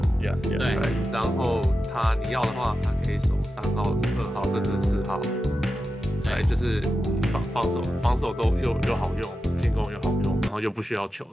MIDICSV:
0, 0, Header, 1, 5, 480
1, 0, Start_track
1, 0, Tempo, 800000
1, 20, Time_signature, 4, 2, 24, 8
1, 6287, End_track
2, 0, Start_track
2, 0, Title_t, "Ambient pad"
2, 0, Program_c, 0, 92
2, 0, Note_on_c, 0, 69, 87
2, 18, Note_on_c, 0, 76, 72
2, 19, Note_on_c, 0, 53, 82
2, 19, Note_on_c, 0, 67, 74
2, 1920, Note_off_c, 0, 76, 0
2, 1921, Note_off_c, 0, 53, 0
2, 1921, Note_off_c, 0, 67, 0
2, 1938, Note_on_c, 0, 55, 79
2, 1938, Note_on_c, 0, 71, 87
2, 1939, Note_on_c, 0, 66, 75
2, 3837, Note_off_c, 0, 69, 0
2, 3840, Note_off_c, 0, 55, 0
2, 3840, Note_off_c, 0, 66, 0
2, 3840, Note_off_c, 0, 71, 0
2, 3860, Note_on_c, 0, 67, 77
2, 3860, Note_on_c, 0, 69, 86
2, 3861, Note_on_c, 0, 53, 81
2, 3861, Note_on_c, 0, 76, 74
2, 5761, Note_off_c, 0, 67, 0
2, 5761, Note_off_c, 0, 69, 0
2, 5761, Note_off_c, 0, 76, 0
2, 5762, Note_off_c, 0, 53, 0
2, 5780, Note_on_c, 0, 66, 72
2, 5781, Note_on_c, 0, 55, 84
2, 5781, Note_on_c, 0, 71, 91
2, 5782, Note_on_c, 0, 69, 77
2, 6287, Note_off_c, 0, 55, 0
2, 6287, Note_off_c, 0, 66, 0
2, 6287, Note_off_c, 0, 69, 0
2, 6287, Note_off_c, 0, 71, 0
2, 6287, End_track
3, 0, Start_track
3, 0, Title_t, "FM electric piano"
3, 0, Program_c, 1, 5
3, 259, Note_on_c, 1, 55, 80
3, 263, Note_on_c, 1, 64, 74
3, 266, Note_on_c, 1, 65, 71
3, 268, Note_on_c, 1, 69, 85
3, 355, Note_off_c, 1, 55, 0
3, 357, Note_off_c, 1, 64, 0
3, 358, Note_off_c, 1, 65, 0
3, 359, Note_off_c, 1, 69, 0
3, 385, Note_on_c, 1, 55, 72
3, 388, Note_on_c, 1, 64, 72
3, 390, Note_on_c, 1, 65, 70
3, 393, Note_on_c, 1, 67, 82
3, 712, Note_off_c, 1, 55, 0
3, 714, Note_off_c, 1, 64, 0
3, 715, Note_off_c, 1, 65, 0
3, 717, Note_off_c, 1, 67, 0
3, 739, Note_on_c, 1, 55, 94
3, 741, Note_on_c, 1, 64, 87
3, 744, Note_on_c, 1, 65, 90
3, 748, Note_on_c, 1, 69, 104
3, 821, Note_off_c, 1, 55, 0
3, 821, Note_off_c, 1, 64, 0
3, 823, Note_off_c, 1, 65, 0
3, 825, Note_off_c, 1, 69, 0
3, 2178, Note_on_c, 1, 55, 88
3, 2180, Note_on_c, 1, 59, 82
3, 2185, Note_on_c, 1, 66, 83
3, 2187, Note_on_c, 1, 69, 99
3, 2275, Note_off_c, 1, 55, 0
3, 2275, Note_off_c, 1, 59, 0
3, 2278, Note_off_c, 1, 66, 0
3, 2279, Note_off_c, 1, 69, 0
3, 2305, Note_on_c, 1, 55, 75
3, 2309, Note_on_c, 1, 59, 69
3, 2311, Note_on_c, 1, 66, 71
3, 2313, Note_on_c, 1, 69, 83
3, 2633, Note_off_c, 1, 55, 0
3, 2634, Note_off_c, 1, 59, 0
3, 2636, Note_off_c, 1, 66, 0
3, 2637, Note_off_c, 1, 69, 0
3, 2662, Note_on_c, 1, 55, 96
3, 2664, Note_on_c, 1, 59, 87
3, 2668, Note_on_c, 1, 66, 86
3, 2669, Note_on_c, 1, 69, 113
3, 3114, Note_off_c, 1, 55, 0
3, 3115, Note_off_c, 1, 59, 0
3, 3116, Note_off_c, 1, 66, 0
3, 3117, Note_off_c, 1, 69, 0
3, 3140, Note_on_c, 1, 55, 74
3, 3143, Note_on_c, 1, 59, 68
3, 3146, Note_on_c, 1, 66, 65
3, 3149, Note_on_c, 1, 69, 83
3, 3269, Note_off_c, 1, 55, 0
3, 3271, Note_off_c, 1, 59, 0
3, 3272, Note_off_c, 1, 66, 0
3, 3274, Note_off_c, 1, 69, 0
3, 4097, Note_on_c, 1, 55, 81
3, 4100, Note_on_c, 1, 64, 73
3, 4103, Note_on_c, 1, 65, 75
3, 4105, Note_on_c, 1, 69, 88
3, 4194, Note_off_c, 1, 55, 0
3, 4195, Note_off_c, 1, 64, 0
3, 4197, Note_off_c, 1, 65, 0
3, 4198, Note_off_c, 1, 69, 0
3, 4221, Note_on_c, 1, 55, 78
3, 4223, Note_on_c, 1, 64, 68
3, 4228, Note_on_c, 1, 65, 70
3, 4230, Note_on_c, 1, 67, 86
3, 4551, Note_off_c, 1, 55, 0
3, 4551, Note_off_c, 1, 64, 0
3, 4554, Note_off_c, 1, 65, 0
3, 4555, Note_off_c, 1, 67, 0
3, 4576, Note_on_c, 1, 55, 98
3, 4579, Note_on_c, 1, 64, 88
3, 4582, Note_on_c, 1, 65, 87
3, 4585, Note_on_c, 1, 69, 105
3, 4659, Note_off_c, 1, 55, 0
3, 4660, Note_off_c, 1, 64, 0
3, 4662, Note_off_c, 1, 65, 0
3, 4663, Note_off_c, 1, 69, 0
3, 6019, Note_on_c, 1, 55, 91
3, 6022, Note_on_c, 1, 59, 88
3, 6024, Note_on_c, 1, 66, 83
3, 6028, Note_on_c, 1, 69, 103
3, 6115, Note_off_c, 1, 55, 0
3, 6116, Note_off_c, 1, 59, 0
3, 6118, Note_off_c, 1, 66, 0
3, 6119, Note_off_c, 1, 69, 0
3, 6142, Note_on_c, 1, 55, 74
3, 6145, Note_on_c, 1, 59, 70
3, 6147, Note_on_c, 1, 66, 69
3, 6152, Note_on_c, 1, 69, 85
3, 6287, Note_off_c, 1, 55, 0
3, 6287, Note_off_c, 1, 59, 0
3, 6287, Note_off_c, 1, 66, 0
3, 6287, Note_off_c, 1, 69, 0
3, 6287, End_track
4, 0, Start_track
4, 0, Title_t, "Fretless electric bass"
4, 0, Program_c, 2, 35
4, 0, Note_on_c, 2, 29, 105
4, 228, Note_off_c, 2, 29, 0
4, 261, Note_on_c, 2, 29, 86
4, 500, Note_off_c, 2, 29, 0
4, 500, Note_on_c, 2, 33, 95
4, 603, Note_off_c, 2, 33, 0
4, 741, Note_on_c, 2, 41, 103
4, 940, Note_off_c, 2, 41, 0
4, 981, Note_on_c, 2, 29, 92
4, 1084, Note_off_c, 2, 29, 0
4, 1587, Note_on_c, 2, 29, 93
4, 1908, Note_off_c, 2, 29, 0
4, 1943, Note_on_c, 2, 31, 104
4, 2045, Note_off_c, 2, 31, 0
4, 2182, Note_on_c, 2, 31, 89
4, 2422, Note_off_c, 2, 31, 0
4, 2422, Note_on_c, 2, 35, 95
4, 2524, Note_off_c, 2, 35, 0
4, 2662, Note_on_c, 2, 43, 106
4, 2991, Note_off_c, 2, 43, 0
4, 3266, Note_on_c, 2, 38, 88
4, 3360, Note_off_c, 2, 38, 0
4, 3622, Note_on_c, 2, 31, 83
4, 3724, Note_off_c, 2, 31, 0
4, 3746, Note_on_c, 2, 29, 103
4, 4068, Note_off_c, 2, 29, 0
4, 4103, Note_on_c, 2, 29, 85
4, 4342, Note_off_c, 2, 29, 0
4, 4342, Note_on_c, 2, 33, 93
4, 4444, Note_off_c, 2, 33, 0
4, 4582, Note_on_c, 2, 41, 109
4, 4780, Note_off_c, 2, 41, 0
4, 4821, Note_on_c, 2, 29, 92
4, 4923, Note_off_c, 2, 29, 0
4, 5061, Note_on_c, 2, 41, 85
4, 5164, Note_off_c, 2, 41, 0
4, 5186, Note_on_c, 2, 29, 92
4, 5507, Note_off_c, 2, 29, 0
4, 5667, Note_on_c, 2, 41, 101
4, 5760, Note_off_c, 2, 41, 0
4, 5780, Note_on_c, 2, 31, 105
4, 5883, Note_off_c, 2, 31, 0
4, 6021, Note_on_c, 2, 31, 88
4, 6262, Note_off_c, 2, 31, 0
4, 6262, Note_on_c, 2, 35, 92
4, 6287, Note_off_c, 2, 35, 0
4, 6287, End_track
5, 0, Start_track
5, 0, Title_t, "Drums"
5, 20, Note_on_c, 9, 42, 53
5, 20, Note_on_c, 9, 63, 46
5, 21, Note_on_c, 9, 36, 123
5, 80, Note_off_c, 9, 42, 0
5, 80, Note_off_c, 9, 63, 0
5, 81, Note_off_c, 9, 36, 0
5, 146, Note_on_c, 9, 42, 27
5, 146, Note_on_c, 9, 63, 27
5, 206, Note_off_c, 9, 42, 0
5, 206, Note_off_c, 9, 63, 0
5, 261, Note_on_c, 9, 42, 95
5, 321, Note_off_c, 9, 42, 0
5, 386, Note_on_c, 9, 42, 54
5, 386, Note_on_c, 9, 63, 55
5, 446, Note_off_c, 9, 42, 0
5, 446, Note_off_c, 9, 63, 0
5, 501, Note_on_c, 9, 38, 118
5, 501, Note_on_c, 9, 42, 52
5, 501, Note_on_c, 9, 63, 46
5, 561, Note_off_c, 9, 38, 0
5, 561, Note_off_c, 9, 42, 0
5, 561, Note_off_c, 9, 63, 0
5, 626, Note_on_c, 9, 42, 26
5, 626, Note_on_c, 9, 63, 27
5, 686, Note_off_c, 9, 42, 0
5, 686, Note_off_c, 9, 63, 0
5, 741, Note_on_c, 9, 42, 91
5, 801, Note_off_c, 9, 42, 0
5, 867, Note_on_c, 9, 42, 56
5, 867, Note_on_c, 9, 63, 55
5, 927, Note_off_c, 9, 42, 0
5, 927, Note_off_c, 9, 63, 0
5, 980, Note_on_c, 9, 42, 54
5, 980, Note_on_c, 9, 63, 43
5, 981, Note_on_c, 9, 36, 124
5, 1040, Note_off_c, 9, 42, 0
5, 1040, Note_off_c, 9, 63, 0
5, 1041, Note_off_c, 9, 36, 0
5, 1106, Note_on_c, 9, 42, 27
5, 1106, Note_on_c, 9, 63, 25
5, 1166, Note_off_c, 9, 42, 0
5, 1166, Note_off_c, 9, 63, 0
5, 1220, Note_on_c, 9, 42, 86
5, 1221, Note_on_c, 9, 36, 114
5, 1280, Note_off_c, 9, 42, 0
5, 1281, Note_off_c, 9, 36, 0
5, 1346, Note_on_c, 9, 38, 39
5, 1346, Note_on_c, 9, 42, 53
5, 1346, Note_on_c, 9, 63, 53
5, 1406, Note_off_c, 9, 38, 0
5, 1406, Note_off_c, 9, 42, 0
5, 1406, Note_off_c, 9, 63, 0
5, 1460, Note_on_c, 9, 38, 124
5, 1460, Note_on_c, 9, 42, 53
5, 1460, Note_on_c, 9, 63, 46
5, 1520, Note_off_c, 9, 38, 0
5, 1520, Note_off_c, 9, 42, 0
5, 1520, Note_off_c, 9, 63, 0
5, 1586, Note_on_c, 9, 42, 25
5, 1586, Note_on_c, 9, 63, 25
5, 1646, Note_off_c, 9, 42, 0
5, 1646, Note_off_c, 9, 63, 0
5, 1700, Note_on_c, 9, 42, 90
5, 1701, Note_on_c, 9, 36, 67
5, 1760, Note_off_c, 9, 42, 0
5, 1761, Note_off_c, 9, 36, 0
5, 1826, Note_on_c, 9, 42, 54
5, 1826, Note_on_c, 9, 63, 55
5, 1886, Note_off_c, 9, 42, 0
5, 1886, Note_off_c, 9, 63, 0
5, 1941, Note_on_c, 9, 42, 52
5, 1941, Note_on_c, 9, 63, 46
5, 1942, Note_on_c, 9, 36, 118
5, 2001, Note_off_c, 9, 42, 0
5, 2001, Note_off_c, 9, 63, 0
5, 2002, Note_off_c, 9, 36, 0
5, 2067, Note_on_c, 9, 42, 26
5, 2067, Note_on_c, 9, 63, 28
5, 2127, Note_off_c, 9, 42, 0
5, 2127, Note_off_c, 9, 63, 0
5, 2181, Note_on_c, 9, 42, 93
5, 2241, Note_off_c, 9, 42, 0
5, 2306, Note_on_c, 9, 42, 51
5, 2306, Note_on_c, 9, 63, 54
5, 2366, Note_off_c, 9, 42, 0
5, 2366, Note_off_c, 9, 63, 0
5, 2421, Note_on_c, 9, 38, 122
5, 2421, Note_on_c, 9, 42, 49
5, 2421, Note_on_c, 9, 63, 46
5, 2481, Note_off_c, 9, 38, 0
5, 2481, Note_off_c, 9, 42, 0
5, 2481, Note_off_c, 9, 63, 0
5, 2547, Note_on_c, 9, 42, 25
5, 2547, Note_on_c, 9, 63, 26
5, 2607, Note_off_c, 9, 42, 0
5, 2607, Note_off_c, 9, 63, 0
5, 2662, Note_on_c, 9, 42, 86
5, 2722, Note_off_c, 9, 42, 0
5, 2787, Note_on_c, 9, 42, 50
5, 2787, Note_on_c, 9, 63, 55
5, 2847, Note_off_c, 9, 42, 0
5, 2847, Note_off_c, 9, 63, 0
5, 2901, Note_on_c, 9, 42, 51
5, 2901, Note_on_c, 9, 63, 43
5, 2902, Note_on_c, 9, 36, 113
5, 2961, Note_off_c, 9, 42, 0
5, 2961, Note_off_c, 9, 63, 0
5, 2962, Note_off_c, 9, 36, 0
5, 3027, Note_on_c, 9, 42, 25
5, 3027, Note_on_c, 9, 63, 27
5, 3087, Note_off_c, 9, 42, 0
5, 3087, Note_off_c, 9, 63, 0
5, 3141, Note_on_c, 9, 38, 36
5, 3141, Note_on_c, 9, 42, 91
5, 3201, Note_off_c, 9, 38, 0
5, 3201, Note_off_c, 9, 42, 0
5, 3265, Note_on_c, 9, 42, 50
5, 3265, Note_on_c, 9, 63, 55
5, 3325, Note_off_c, 9, 42, 0
5, 3325, Note_off_c, 9, 63, 0
5, 3380, Note_on_c, 9, 38, 117
5, 3380, Note_on_c, 9, 42, 52
5, 3380, Note_on_c, 9, 63, 45
5, 3440, Note_off_c, 9, 38, 0
5, 3440, Note_off_c, 9, 42, 0
5, 3440, Note_off_c, 9, 63, 0
5, 3507, Note_on_c, 9, 42, 26
5, 3507, Note_on_c, 9, 63, 26
5, 3567, Note_off_c, 9, 42, 0
5, 3567, Note_off_c, 9, 63, 0
5, 3620, Note_on_c, 9, 42, 90
5, 3680, Note_off_c, 9, 42, 0
5, 3746, Note_on_c, 9, 42, 50
5, 3746, Note_on_c, 9, 63, 53
5, 3806, Note_off_c, 9, 42, 0
5, 3806, Note_off_c, 9, 63, 0
5, 3861, Note_on_c, 9, 36, 115
5, 3861, Note_on_c, 9, 42, 53
5, 3861, Note_on_c, 9, 63, 48
5, 3921, Note_off_c, 9, 36, 0
5, 3921, Note_off_c, 9, 42, 0
5, 3921, Note_off_c, 9, 63, 0
5, 3986, Note_on_c, 9, 42, 26
5, 3986, Note_on_c, 9, 63, 29
5, 4046, Note_off_c, 9, 42, 0
5, 4046, Note_off_c, 9, 63, 0
5, 4101, Note_on_c, 9, 42, 91
5, 4161, Note_off_c, 9, 42, 0
5, 4226, Note_on_c, 9, 42, 50
5, 4226, Note_on_c, 9, 63, 58
5, 4286, Note_off_c, 9, 42, 0
5, 4286, Note_off_c, 9, 63, 0
5, 4340, Note_on_c, 9, 38, 114
5, 4340, Note_on_c, 9, 42, 52
5, 4340, Note_on_c, 9, 63, 46
5, 4400, Note_off_c, 9, 38, 0
5, 4400, Note_off_c, 9, 42, 0
5, 4400, Note_off_c, 9, 63, 0
5, 4465, Note_on_c, 9, 42, 26
5, 4465, Note_on_c, 9, 63, 28
5, 4525, Note_off_c, 9, 42, 0
5, 4525, Note_off_c, 9, 63, 0
5, 4579, Note_on_c, 9, 42, 92
5, 4639, Note_off_c, 9, 42, 0
5, 4705, Note_on_c, 9, 42, 52
5, 4705, Note_on_c, 9, 63, 57
5, 4765, Note_off_c, 9, 42, 0
5, 4765, Note_off_c, 9, 63, 0
5, 4820, Note_on_c, 9, 36, 111
5, 4821, Note_on_c, 9, 42, 51
5, 4821, Note_on_c, 9, 63, 46
5, 4880, Note_off_c, 9, 36, 0
5, 4881, Note_off_c, 9, 42, 0
5, 4881, Note_off_c, 9, 63, 0
5, 4945, Note_on_c, 9, 42, 26
5, 4945, Note_on_c, 9, 63, 28
5, 5005, Note_off_c, 9, 42, 0
5, 5005, Note_off_c, 9, 63, 0
5, 5059, Note_on_c, 9, 42, 88
5, 5060, Note_on_c, 9, 36, 110
5, 5119, Note_off_c, 9, 42, 0
5, 5120, Note_off_c, 9, 36, 0
5, 5184, Note_on_c, 9, 42, 53
5, 5184, Note_on_c, 9, 63, 57
5, 5244, Note_off_c, 9, 42, 0
5, 5244, Note_off_c, 9, 63, 0
5, 5298, Note_on_c, 9, 38, 114
5, 5298, Note_on_c, 9, 42, 53
5, 5298, Note_on_c, 9, 63, 46
5, 5358, Note_off_c, 9, 38, 0
5, 5358, Note_off_c, 9, 42, 0
5, 5358, Note_off_c, 9, 63, 0
5, 5424, Note_on_c, 9, 42, 25
5, 5424, Note_on_c, 9, 63, 28
5, 5484, Note_off_c, 9, 42, 0
5, 5484, Note_off_c, 9, 63, 0
5, 5539, Note_on_c, 9, 42, 84
5, 5599, Note_off_c, 9, 42, 0
5, 5664, Note_on_c, 9, 42, 53
5, 5664, Note_on_c, 9, 63, 57
5, 5724, Note_off_c, 9, 42, 0
5, 5724, Note_off_c, 9, 63, 0
5, 5778, Note_on_c, 9, 42, 54
5, 5778, Note_on_c, 9, 63, 52
5, 5780, Note_on_c, 9, 36, 112
5, 5838, Note_off_c, 9, 42, 0
5, 5838, Note_off_c, 9, 63, 0
5, 5840, Note_off_c, 9, 36, 0
5, 5905, Note_on_c, 9, 42, 26
5, 5905, Note_on_c, 9, 63, 30
5, 5965, Note_off_c, 9, 42, 0
5, 5965, Note_off_c, 9, 63, 0
5, 6019, Note_on_c, 9, 42, 94
5, 6079, Note_off_c, 9, 42, 0
5, 6144, Note_on_c, 9, 42, 52
5, 6144, Note_on_c, 9, 63, 61
5, 6204, Note_off_c, 9, 42, 0
5, 6204, Note_off_c, 9, 63, 0
5, 6259, Note_on_c, 9, 38, 109
5, 6259, Note_on_c, 9, 42, 52
5, 6259, Note_on_c, 9, 63, 48
5, 6287, Note_off_c, 9, 38, 0
5, 6287, Note_off_c, 9, 42, 0
5, 6287, Note_off_c, 9, 63, 0
5, 6287, End_track
0, 0, End_of_file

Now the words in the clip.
Yeah，Yeah，对。然后他你要的话，他可以守三号、二号甚至四号。哎，就是防防守，防守都又又好用，进攻又好用，然后又不需要球。